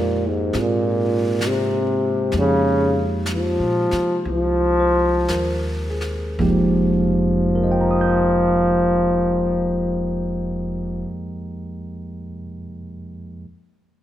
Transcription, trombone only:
Already playing: A#2
0.28 G#2
0.60 A#2
1.48 C3
2.38 C#3
3.33 F3
4.30 F3
6.45 F3

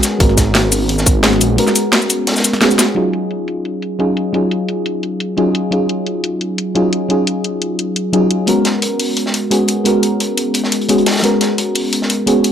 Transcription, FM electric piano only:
Already playing: G#3 B3 C#4 F#4 G#4 A#4
0.19 G#3 B3 C#4 F#4 A#4
1.23 G#3 B3 C#4 F#4 G#4
1.57 G#3 B3 C#4 F#4 A#4
2.61 G#3 B3 C#4 F#4 G#4
2.95 F#3 C#4 D#4 F4 G#4
3.99 F#3 C#4 D#4 F4 G#4
4.33 F#3 C#4 D#4 F4 G#4
5.37 F#3 C#4 D#4 F4 G#4
5.71 F#3 C#4 D#4 F4 G#4
6.75 F#3 C#4 D#4 F4 G#4
7.09 F#3 C#4 D#4 F4 G#4
8.13 F#3 C#4 D#4 F4 G#4
8.46 G#3 B3 C#4 F#4 A#4
9.51 G#3 B3 C#4 F#4 G#4
9.84 G#3 B3 C#4 F#4 A#4
10.89 G#3 B3 C#4 F#4 G#4
11.22 G#3 B3 C#4 F#4 A#4
12.26 G#3 B3 C#4 F#4 G#4

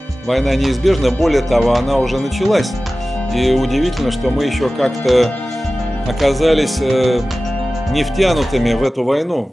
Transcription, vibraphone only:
1.20 F5
2.17 G#5
2.87 F5
3.00 F5
3.14 A#5
3.42 F5
4.40 G#5
5.09 F5
5.23 F5
5.37 A#5
5.65 F5
6.61 G#5
7.31 F5
7.45 F5
7.59 A#5
7.87 F5
8.84 G5

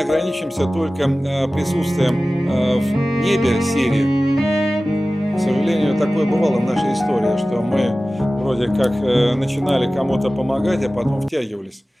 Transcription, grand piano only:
Already playing: C#3 G#3 F4 G#4 G#5
0.09 C#5 D#5
0.57 F#2
1.05 C#3
1.52 F#2
1.99 C#3
2.48 F#2
2.95 C#3
3.43 F#2
3.90 C#3
4.38 G#2
4.86 D#3
5.33 F#3
5.81 D#3
6.29 F#3
6.76 D#3 G#5
7.00 F#5
7.24 F#3 D#5
7.72 G#2 C#5
8.19 C#2
8.67 G#2
9.15 C#3
9.62 F#3
10.10 C#2
10.58 G#2
11.05 C#3

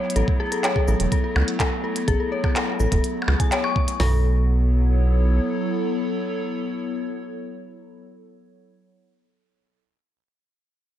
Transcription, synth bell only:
0.16 A4
0.40 G#4
0.52 A4
0.64 C#5
0.76 G#4
0.88 A4
1.12 A4
1.24 A4
1.60 A4
1.84 A4
2.08 G#4
2.20 A4
2.32 C#5
2.44 G#4
2.56 A4
2.80 A4
2.92 A4
3.28 G#4
3.40 G#5
3.52 C#5
3.64 C#6
4.00 A4

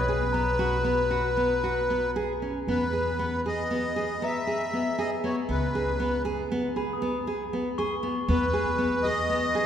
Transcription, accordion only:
Already playing: B4
2.68 B4
3.47 D#5
4.24 E5
4.99 D#5
5.24 C#5
5.51 B4
8.29 B4
9.03 D#5

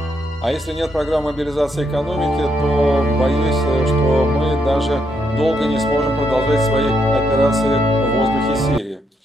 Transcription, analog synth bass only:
1.73 D3
2.17 D4
2.59 D3
3.03 D3
3.46 D3
3.88 D3
4.31 D3
4.74 D4
5.17 A2
5.60 A3
6.03 A2
6.47 A2
6.89 A2
7.31 A2
7.74 A2
8.17 A3
8.60 D3

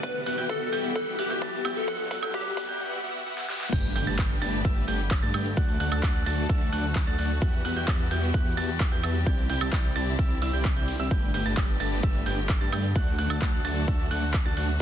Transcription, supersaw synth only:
0.03 B3 F#4 G4 E5 F#5
0.26 B3 F#4 G4 E5 F#5
0.38 B3 F#4 G4 E5 G5
0.50 B3 F#4 G4 E5 A5
0.73 B3 F#4 G4 E5 G5
1.19 B3 F#4 G4 E5 F#5
1.30 B3 F#4 G4 E5 G5
1.42 B3 F#4 G4 A5
1.65 B3 F#4 G4 E5 G5
1.88 B3
2.11 B3 F#4 G4 E5 F#5
2.23 B3 F#4 G4 E5 G5
2.34 B3 F#4 G4 E5 F#5
2.57 B3 F#4 G4 E5
2.69 B3 F#4 G4 E5 G5
2.80 B3 F#4 G4 E5 F#5
3.03 B3 F#4 G4 E5 F#5
3.26 B3 F#4 G4 E5 F#5
3.49 B3 F#4 G4 E5 F#5
3.73 A3 D4 G4
3.96 A3 D4 G4 B4 G5
4.07 A3 D4 G4 B4 A5
4.42 A3 D4 G4 B4 A5
4.65 A3 D4 G4 B4 E5
4.88 A3 D4 G4 B4 G5
5.22 A3 D4 G4 B4 A5
5.34 A3 D4 G4 B4 G5
5.57 A3 D4 F#4 D5 F#5
5.80 A3 D4 F#4 D5 F#5
5.92 A3 D4 F#4 D5 A5
6.03 A3 D4 F#4 D5 F#5
6.26 A3 D4 F#4 D5 A5
6.73 A3 D4 F#4 D5 F#5
7.07 A3 D4 F#4 D5 A5
7.19 A3 D4 F#4 D5 F#5
7.42 B3 F#4 G4 E5 F#5
7.65 B3 F#4 G4 E5 F#5
7.76 B3 F#4 G4 E5 G5
8.11 B3 F#4 G4 E5 G5
8.34 E5
8.57 B3 F#4 G4 E5 A5
8.92 B3 F#4 G4 E5 G5
9.03 B3 F#4 G4 E5 A5
9.27 C4 E4 G4 D5 G5
9.50 C4 E4 G4 D5 G5
9.61 C4 E4 G4 D5 A5
9.73 C4 E4 G4 D5 G5
9.96 C4 E4 G4 D5 A5
10.42 C4 E4 G4 D5 E5
10.53 C4 E4 G4 D5 G5
10.76 C4 E4 G4 D5 G5
10.99 C4 E4 G4 D5 E5
11.11 A3 D4 G4 B4
11.34 A3 D4 G4 B4 G5
11.46 A3 D4 G4 B4 A5
11.80 A3 D4 G4 B4 A5
12.03 A3 D4 G4 B4 E5
12.26 A3 D4 G4 B4 G5
12.61 A3 D4 G4 B4 A5
12.72 A3 D4 G4 B4 G5
12.96 A3 D4 F#4 D5 F#5
13.19 A3 D4 F#4 D5 F#5
13.30 A3 D4 F#4 D5 A5
13.65 A3 D4 F#4 D5 A5
14.11 A3 D4 F#4 D5 F#5
14.46 A3 D4 F#4 D5 A5
14.57 A3 D4 F#4 D5 F#5

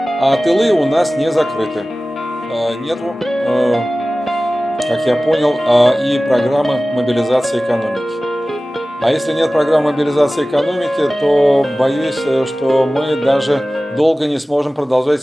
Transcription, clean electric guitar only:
Already playing: F#3 A#3 C#4
0.06 G#4
0.33 A#3
0.59 D#3
0.85 A#3
1.11 D#4
1.38 F4
1.64 D#4
1.90 A#3
2.16 F4
2.43 A#3
2.69 A#2
2.95 G#3
3.21 C#4
3.47 F4
3.73 C#4
4.00 G#3
4.26 F4
4.53 G#3
4.79 D#3
5.05 A#3
5.32 D#4
5.59 F4
5.85 G#2
6.11 C#4
6.37 G#4
6.64 C#4
6.90 A#2
7.16 C4
7.43 F4
7.69 C4
7.95 F3
8.21 F4
8.48 C4
8.74 F4
9.00 A#2
9.52 F4
9.79 C4
10.05 F3
10.31 F4
10.84 F4
11.11 G#3
11.37 D#4
11.63 A#4
11.90 C#4
12.04 D#4
12.17 C4
12.43 A#4
12.69 D#4
12.95 G#4
13.09 A#4
13.22 G#3
13.48 D#4
13.75 A#4

